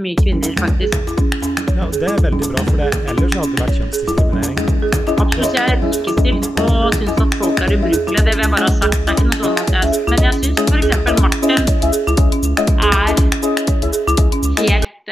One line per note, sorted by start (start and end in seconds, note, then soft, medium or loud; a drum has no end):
0.18 kick loud
0.18 djembe bass medium
0.18 cabasa soft
0.32 0.38 C#4 medium
0.32 high conga medium
0.43 djembe slap medium
0.43 muted conga medium
0.43 cabasa medium
0.56 0.67 G#3 medium
0.56 finger snap medium
0.56 high conga medium
0.56 djembe tone medium
0.56 djembe bass medium
0.56 cabasa soft
0.67 kick loud
0.67 muted conga soft
0.67 low conga medium
0.67 cabasa soft
0.82 0.92 G#4 medium
0.92 finger snap medium
0.92 kick medium
0.92 djembe slap medium
0.92 muted conga soft
0.92 djembe tone medium
0.92 low conga medium
0.92 cabasa medium
1.07 1.17 E4 medium
1.07 djembe slap medium
1.07 cabasa soft
1.17 1.31 C#4 medium
1.17 kick loud
1.17 muted conga soft
1.17 cabasa soft
1.32 finger snap medium
1.42 1.56 C#4 medium
1.42 djembe slap medium
1.42 djembe tone medium
1.42 cabasa medium
1.57 finger snap medium
1.57 muted conga medium
1.57 cabasa soft
1.68 1.81 C#5 medium
1.68 kick loud
1.68 cabasa soft
1.82 muted conga soft
1.82 high conga medium
1.82 djembe tone medium
1.92 2.01 G#4 medium
1.92 cabasa medium
2.07 2.17 E4 medium
2.07 muted conga soft
2.07 cabasa soft
2.18 kick loud
2.18 djembe bass medium
2.18 cabasa soft
2.32 2.38 C#4 medium
2.32 high conga medium
2.32 djembe tone medium
2.42 djembe slap medium
2.42 muted conga soft
2.42 cabasa medium
2.57 2.67 G#3 medium
2.57 finger snap medium
2.57 high conga medium
2.57 djembe bass medium
2.57 cabasa medium
2.67 kick loud
2.67 muted conga soft
2.67 djembe tone medium
2.67 low conga loud
2.67 cabasa soft
2.82 2.92 G#4 medium
2.92 finger snap medium
2.92 kick medium
2.92 muted conga soft
2.92 djembe slap medium
2.92 low conga medium
2.92 cabasa medium
3.07 3.17 E4 medium
3.07 djembe slap medium
3.07 cabasa soft
3.17 3.31 C#4 loud
3.17 kick loud
3.17 muted conga soft
3.17 djembe tone medium
3.17 cabasa soft
3.32 finger snap medium
3.43 3.56 C#4 medium
3.43 cabasa medium
3.57 finger snap medium
3.57 kick medium
3.57 muted conga soft
3.57 high conga medium
3.57 djembe tone medium
3.57 cabasa medium
3.68 3.81 C#5 medium
3.68 kick loud
3.68 cabasa soft
3.82 muted conga soft
3.93 4.01 G#4 medium
3.93 cabasa medium
4.08 4.17 E4 medium
4.08 muted conga soft
4.08 djembe tone medium
4.08 cabasa soft
4.18 4.30 C#4 medium
4.18 4.30 E4 medium
4.18 4.29 G#4 medium
4.18 4.30 D#5 medium
4.18 kick loud
4.18 djembe bass medium
4.18 cabasa soft
4.32 4.38 C#4 medium
4.32 high conga medium
4.42 muted conga soft
4.42 djembe slap medium
4.42 djembe tone medium
4.42 cabasa medium
4.57 4.67 G#3 medium
4.57 5.04 C#4 medium
4.57 5.04 E4 medium
4.57 5.04 G#4 medium
4.57 5.04 D#5 medium
4.57 finger snap medium
4.57 high conga medium
4.57 djembe bass medium
4.57 cabasa medium
4.67 kick loud
4.67 muted conga soft
4.67 low conga loud
4.67 cabasa soft
4.82 4.92 G#4 medium
4.92 finger snap medium
4.92 kick medium
4.92 muted conga soft
4.92 djembe slap medium
4.92 djembe tone medium
4.92 low conga medium
4.92 cabasa medium
5.07 5.16 C#4 medium
5.07 5.17 E4 medium
5.07 5.16 E4 medium
5.07 5.16 G#4 medium
5.07 5.16 D#5 loud
5.07 djembe slap medium
5.07 cabasa medium
5.17 5.31 C#4 medium
5.17 kick loud
5.17 muted conga soft
5.17 cabasa soft
5.32 finger snap medium
5.32 djembe tone medium
5.42 5.56 C#4 medium
5.42 5.79 C#4 loud
5.42 5.79 E4 medium
5.42 5.79 G#4 medium
5.42 5.79 D#5 loud
5.42 djembe slap medium
5.42 cabasa medium
5.57 finger snap medium
5.57 muted conga soft
5.57 cabasa medium
5.67 5.81 C#5 medium
5.67 kick loud
5.67 cabasa soft
5.82 5.90 C#4 medium
5.82 5.91 E4 medium
5.82 5.90 G#4 medium
5.82 5.91 E5 loud
5.82 muted conga soft
5.82 high conga medium
5.82 djembe tone medium
5.92 6.00 G#4 medium
5.92 cabasa medium
6.07 6.17 E4 loud
6.07 muted conga soft
6.07 cabasa medium
6.17 6.29 C#4 medium
6.17 6.29 E4 medium
6.17 6.29 G#4 medium
6.17 6.29 D#5 medium
6.17 kick loud
6.17 djembe tone medium
6.17 djembe bass medium
6.17 cabasa soft
6.32 6.38 C#4 medium
6.32 high conga medium
6.42 muted conga soft
6.42 djembe slap medium
6.42 cabasa medium
6.57 6.67 G#3 medium
6.57 7.04 C#4 medium
6.57 7.04 E4 medium
6.57 7.04 G#4 medium
6.57 7.04 D#5 medium
6.57 finger snap medium
6.57 high conga medium
6.57 djembe bass medium
6.57 cabasa medium
6.67 kick loud
6.67 muted conga soft
6.67 djembe tone medium
6.67 low conga medium
6.67 cabasa soft
6.82 6.92 G#4 medium
6.92 finger snap medium
6.92 kick medium
6.92 djembe slap medium
6.92 muted conga soft
6.92 low conga medium
6.92 cabasa medium
7.07 7.16 C#4 medium
7.07 7.17 E4 medium
7.07 7.16 E4 medium
7.07 7.16 G#4 medium
7.07 7.16 D#5 loud
7.07 djembe slap medium
7.07 djembe tone medium
7.07 cabasa medium
7.17 7.31 C#4 loud
7.17 kick loud
7.17 muted conga soft
7.17 cabasa soft
7.32 finger snap medium
7.42 7.56 C#4 medium
7.42 7.79 C#4 medium
7.42 7.79 E4 medium
7.42 7.79 G#4 medium
7.42 7.79 D#5 loud
7.42 cabasa medium
7.57 finger snap medium
7.57 kick medium
7.57 muted conga soft
7.57 high conga medium
7.57 djembe tone medium
7.57 cabasa medium
7.67 7.81 C#5 medium
7.67 kick loud
7.67 cabasa soft
7.82 7.91 C#4 medium
7.82 7.91 E4 medium
7.82 7.91 G#4 medium
7.82 7.91 E5 loud
7.82 muted conga soft
7.92 8.01 G#4 medium
7.92 djembe tone medium
7.92 cabasa medium
8.07 8.17 E4 loud
8.07 muted conga medium
8.07 cabasa medium
8.17 8.28 C#2 medium
8.17 8.29 C#4 medium
8.17 8.29 E4 medium
8.17 8.29 G#4 medium
8.17 8.30 D#5 medium
8.17 kick loud
8.17 closed hi-hat medium
8.17 cabasa soft
8.32 8.38 C#4 medium
8.32 closed hi-hat soft
8.43 8.53 C#2 loud
8.43 cabasa medium
8.57 8.67 G#3 medium
8.57 9.04 C#4 medium
8.57 9.04 E4 medium
8.57 9.04 G#4 medium
8.57 9.04 D#5 medium
8.57 finger snap medium
8.57 cabasa soft
8.67 kick loud
8.67 closed hi-hat medium
8.67 cabasa soft
8.82 9.13 C#2 medium
8.82 8.92 G#4 medium
8.82 closed hi-hat soft
8.92 finger snap medium
8.92 kick medium
8.92 cabasa medium
9.07 9.16 C#4 medium
9.07 9.15 E4 medium
9.07 9.17 E4 medium
9.07 9.15 G#4 medium
9.07 9.15 D#5 loud
9.07 closed hi-hat soft
9.07 cabasa soft
9.17 9.28 C#2 medium
9.17 9.31 C#4 loud
9.17 kick loud
9.17 closed hi-hat medium
9.17 cabasa soft
9.32 finger snap medium
9.32 closed hi-hat soft
9.42 9.56 C#4 medium
9.42 9.79 C#4 loud
9.42 9.79 E4 medium
9.42 9.79 G#4 medium
9.42 9.79 D#5 loud
9.42 cabasa medium
9.57 finger snap medium
9.57 closed hi-hat soft
9.57 cabasa soft
9.67 9.81 C#5 medium
9.67 kick loud
9.67 closed hi-hat medium
9.67 cabasa soft
9.82 9.90 C#2 medium
9.82 9.90 C#4 medium
9.82 9.90 E4 medium
9.82 9.90 G#4 medium
9.82 9.90 E5 loud
9.82 closed hi-hat soft
9.92 10.01 G#4 medium
9.92 cabasa medium
10.07 10.15 C#2 medium
10.07 10.17 E4 loud
10.07 cabasa medium
10.18 10.28 C#2 loud
10.18 10.29 C#4 medium
10.18 10.29 E4 medium
10.18 10.29 G#4 medium
10.18 10.29 D#5 medium
10.18 kick loud
10.18 closed hi-hat medium
10.18 cabasa soft
10.32 10.38 C#4 medium
10.32 closed hi-hat soft
10.43 10.53 C#2 loud
10.43 cabasa loud
10.57 10.67 G#3 medium
10.57 11.04 C#4 medium
10.57 11.04 E4 medium
10.57 11.04 G#4 medium
10.57 11.04 D#5 medium
10.57 finger snap medium
10.57 cabasa medium
10.67 kick loud
10.67 closed hi-hat medium
10.67 cabasa soft
10.82 11.13 C#2 medium
10.82 10.92 G#4 loud
10.82 closed hi-hat soft
10.92 finger snap medium
10.92 kick medium
10.92 cabasa medium
11.07 11.15 C#4 medium
11.07 11.17 E4 medium
11.07 11.15 E4 medium
11.07 11.15 G#4 medium
11.07 11.15 D#5 loud
11.07 closed hi-hat soft
11.07 cabasa medium
11.17 11.28 C#2 medium
11.17 11.31 C#4 medium
11.17 kick loud
11.17 closed hi-hat medium
11.17 cabasa soft
11.32 finger snap medium
11.32 closed hi-hat soft
11.42 11.56 C#4 medium
11.42 11.79 C#4 loud
11.42 11.79 E4 medium
11.42 11.79 G#4 medium
11.42 11.79 D#5 loud
11.42 cabasa medium
11.57 finger snap medium
11.57 kick medium
11.57 closed hi-hat soft
11.57 cabasa medium
11.67 11.81 C#5 medium
11.67 kick loud
11.67 closed hi-hat medium
11.67 cabasa soft
11.82 11.90 C#2 medium
11.82 11.91 C#4 medium
11.82 11.91 E4 medium
11.82 11.91 G#4 medium
11.82 11.91 E5 loud
11.82 closed hi-hat soft
11.93 12.01 G#4 medium
11.93 cabasa medium
12.07 12.15 C#2 medium
12.07 12.17 E4 loud
12.07 cabasa medium
12.17 12.28 C#2 loud
12.17 12.29 C#4 medium
12.17 12.29 E4 medium
12.17 12.29 G#4 medium
12.17 12.29 D#5 medium
12.17 kick loud
12.17 closed hi-hat medium
12.17 cabasa soft
12.32 12.38 C#4 medium
12.32 closed hi-hat soft
12.43 12.53 C#2 loud
12.43 cabasa medium
12.57 12.67 G#3 medium
12.57 13.04 C#4 medium
12.57 13.04 E4 medium
12.57 13.04 G#4 medium
12.57 13.04 D#5 medium
12.57 finger snap medium
12.57 cabasa medium
12.67 kick loud
12.67 closed hi-hat medium
12.67 cabasa soft
12.82 13.13 C#2 medium
12.82 12.92 G#4 loud
12.82 closed hi-hat soft
12.92 finger snap medium
12.92 kick medium
12.92 cabasa medium
13.07 13.15 C#4 loud
13.07 13.16 E4 medium
13.07 13.17 E4 medium
13.07 13.16 G#4 medium
13.07 13.16 D#5 loud
13.07 closed hi-hat soft
13.07 cabasa medium
13.17 13.28 C#2 medium
13.17 13.31 C#4 loud
13.17 kick loud
13.17 closed hi-hat medium
13.17 cabasa soft
13.32 finger snap medium
13.32 closed hi-hat soft
13.43 13.79 C#4 loud
13.43 13.56 C#4 medium
13.43 13.79 E4 medium
13.43 13.79 G#4 medium
13.43 13.79 D#5 loud
13.43 cabasa medium
13.57 finger snap medium
13.57 closed hi-hat soft
13.57 cabasa medium
13.67 13.81 C#5 medium
13.67 kick loud
13.67 closed hi-hat medium
13.67 cabasa soft
13.82 13.90 C#2 medium
13.82 13.91 C#4 medium
13.82 13.91 E4 medium
13.82 13.91 G#4 medium
13.82 13.91 E5 loud
13.82 closed hi-hat soft
13.93 14.01 G#4 medium
13.93 cabasa medium
14.07 14.15 C#2 medium
14.07 14.17 E4 loud
14.07 cabasa medium
14.17 14.28 C#2 loud
14.17 14.29 C#4 medium
14.17 14.29 E4 medium
14.17 14.29 G#4 medium
14.17 14.29 D#5 medium
14.17 kick loud
14.17 closed hi-hat medium
14.17 cabasa soft
14.32 14.38 C#4 medium
14.32 closed hi-hat soft
14.43 14.53 C#2 loud
14.43 cabasa medium
14.57 14.67 G#3 medium
14.57 14.85 C#4 medium
14.57 14.85 E4 medium
14.57 14.85 G#4 medium
14.57 14.85 D#5 medium
14.57 finger snap medium
14.57 cabasa medium
14.67 kick loud
14.67 closed hi-hat medium
14.67 cabasa soft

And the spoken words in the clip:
mye kvinner, faktisk. Ja, det er veldig bra, for det ellers hadde det vært kjønnsdiskriminering. Absolutt. Jeg er likestilt på å synes at folk er ubrukelige. Det vil jeg bare ha sagt. Det er ikke noe sånn at jeg Men jeg syns f.eks. Martin er helt